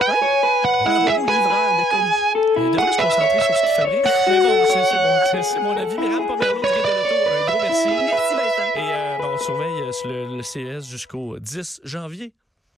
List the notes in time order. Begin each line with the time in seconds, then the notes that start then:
Already playing: B4
0.01 G#5
0.22 C#5
0.43 B4
0.65 F#5
0.86 E4 F#5
1.07 G#4 E5
1.28 B4 G#5
1.50 B4
1.93 G#4
2.35 A4
2.56 E4
2.78 G#4 F#5
2.99 B4 E5
3.21 C#5
3.42 E5
3.63 D5
3.85 C#5
4.06 F#5
4.27 F#4
4.48 A4
4.70 C#5
4.91 C#5
5.34 G#4
5.76 A4
5.98 E4
6.19 G#4
6.40 B4
6.62 B4 C#5
6.85 D5
7.05 C#5
7.26 B4
7.48 E5
7.69 E4
7.91 G#4
8.12 B4
8.34 B4
8.77 G#4
9.19 B4
9.41 B4